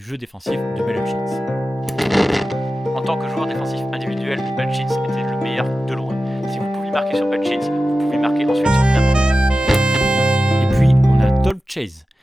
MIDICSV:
0, 0, Header, 1, 4, 480
1, 0, Start_track
1, 0, Tempo, 511945
1, 432, Time_signature, 4, 2, 24, 8
1, 10788, End_track
2, 0, Start_track
2, 0, Title_t, "Harmonica"
2, 0, Program_c, 0, 22
2, 8113, Note_on_c, 0, 70, 85
2, 8274, Note_on_c, 0, 67, 73
2, 8288, Note_off_c, 0, 70, 0
2, 8415, Note_on_c, 0, 72, 81
2, 8429, Note_off_c, 0, 67, 0
2, 8569, Note_off_c, 0, 72, 0
2, 8574, Note_on_c, 0, 75, 77
2, 8735, Note_on_c, 0, 79, 70
2, 8749, Note_off_c, 0, 75, 0
2, 8899, Note_off_c, 0, 79, 0
2, 8908, Note_on_c, 0, 72, 99
2, 10312, Note_off_c, 0, 72, 0
2, 10788, End_track
3, 0, Start_track
3, 0, Title_t, "Steel-string acoustic guitar"
3, 0, Program_c, 1, 25
3, 432, Note_on_c, 1, 48, 53
3, 436, Note_on_c, 1, 55, 46
3, 445, Note_on_c, 1, 64, 44
3, 450, Note_on_c, 1, 70, 50
3, 458, Note_on_c, 1, 67, 43
3, 735, Note_off_c, 1, 70, 0
3, 739, Note_on_c, 1, 70, 52
3, 898, Note_off_c, 1, 55, 0
3, 902, Note_on_c, 1, 55, 49
3, 906, Note_off_c, 1, 67, 0
3, 910, Note_on_c, 1, 67, 46
3, 1229, Note_off_c, 1, 64, 0
3, 1232, Note_on_c, 1, 64, 50
3, 1378, Note_off_c, 1, 48, 0
3, 1382, Note_on_c, 1, 48, 54
3, 1859, Note_off_c, 1, 55, 0
3, 1863, Note_on_c, 1, 55, 53
3, 2162, Note_off_c, 1, 67, 0
3, 2165, Note_on_c, 1, 67, 52
3, 2347, Note_off_c, 1, 48, 0
3, 2351, Note_on_c, 1, 48, 57
3, 2379, Note_off_c, 1, 70, 0
3, 2676, Note_on_c, 1, 70, 51
3, 2704, Note_off_c, 1, 64, 0
3, 2843, Note_off_c, 1, 55, 0
3, 2846, Note_on_c, 1, 55, 47
3, 2848, Note_off_c, 1, 67, 0
3, 2852, Note_on_c, 1, 67, 48
3, 3157, Note_on_c, 1, 64, 53
3, 3319, Note_off_c, 1, 48, 0
3, 3323, Note_on_c, 1, 48, 59
3, 3805, Note_off_c, 1, 55, 0
3, 3809, Note_on_c, 1, 55, 55
3, 4104, Note_off_c, 1, 67, 0
3, 4108, Note_on_c, 1, 67, 54
3, 4257, Note_off_c, 1, 48, 0
3, 4260, Note_off_c, 1, 70, 0
3, 4261, Note_off_c, 1, 64, 0
3, 4285, Note_on_c, 1, 48, 61
3, 4594, Note_on_c, 1, 70, 55
3, 4761, Note_off_c, 1, 55, 0
3, 4765, Note_on_c, 1, 55, 55
3, 4767, Note_off_c, 1, 67, 0
3, 4771, Note_on_c, 1, 67, 50
3, 5075, Note_on_c, 1, 64, 53
3, 5220, Note_off_c, 1, 48, 0
3, 5231, Note_on_c, 1, 48, 57
3, 5712, Note_off_c, 1, 55, 0
3, 5716, Note_on_c, 1, 55, 57
3, 6026, Note_off_c, 1, 67, 0
3, 6030, Note_on_c, 1, 67, 56
3, 6172, Note_off_c, 1, 48, 0
3, 6180, Note_off_c, 1, 64, 0
3, 6180, Note_off_c, 1, 70, 0
3, 6186, Note_off_c, 1, 55, 0
3, 6190, Note_on_c, 1, 55, 55
3, 6499, Note_on_c, 1, 74, 56
3, 6672, Note_off_c, 1, 74, 0
3, 6680, Note_on_c, 1, 62, 51
3, 6687, Note_on_c, 1, 71, 57
3, 6985, Note_off_c, 1, 67, 0
3, 6989, Note_on_c, 1, 65, 56
3, 7136, Note_on_c, 1, 50, 56
3, 7612, Note_off_c, 1, 62, 0
3, 7623, Note_on_c, 1, 62, 57
3, 7942, Note_off_c, 1, 71, 0
3, 7953, Note_on_c, 1, 71, 61
3, 8087, Note_off_c, 1, 62, 0
3, 8096, Note_off_c, 1, 65, 0
3, 8098, Note_off_c, 1, 71, 0
3, 8104, Note_off_c, 1, 50, 0
3, 8111, Note_on_c, 1, 48, 60
3, 8118, Note_on_c, 1, 67, 46
3, 8407, Note_on_c, 1, 64, 56
3, 8593, Note_off_c, 1, 48, 0
3, 8597, Note_on_c, 1, 48, 66
3, 9066, Note_off_c, 1, 48, 0
3, 9070, Note_on_c, 1, 48, 68
3, 9074, Note_off_c, 1, 64, 0
3, 9078, Note_on_c, 1, 64, 57
3, 9378, Note_off_c, 1, 67, 0
3, 9382, Note_on_c, 1, 67, 57
3, 9534, Note_off_c, 1, 48, 0
3, 9538, Note_on_c, 1, 48, 68
3, 9848, Note_off_c, 1, 64, 0
3, 9852, Note_on_c, 1, 64, 55
3, 10028, Note_off_c, 1, 48, 0
3, 10030, Note_off_c, 1, 55, 0
3, 10032, Note_on_c, 1, 48, 59
3, 10039, Note_off_c, 1, 67, 0
3, 10043, Note_on_c, 1, 67, 55
3, 10344, Note_off_c, 1, 67, 0
3, 10347, Note_on_c, 1, 67, 57
3, 10516, Note_off_c, 1, 48, 0
3, 10520, Note_on_c, 1, 48, 69
3, 10788, Note_off_c, 1, 48, 0
3, 10788, Note_off_c, 1, 64, 0
3, 10788, Note_off_c, 1, 67, 0
3, 10788, End_track
4, 0, Start_track
4, 0, Title_t, "Upright bass"
4, 0, Program_c, 2, 32
4, 8118, Note_on_c, 2, 36, 92
4, 8914, Note_off_c, 2, 36, 0
4, 9075, Note_on_c, 2, 43, 90
4, 9330, Note_off_c, 2, 43, 0
4, 9385, Note_on_c, 2, 43, 79
4, 10035, Note_on_c, 2, 36, 93
4, 10049, Note_off_c, 2, 43, 0
4, 10788, Note_off_c, 2, 36, 0
4, 10788, End_track
0, 0, End_of_file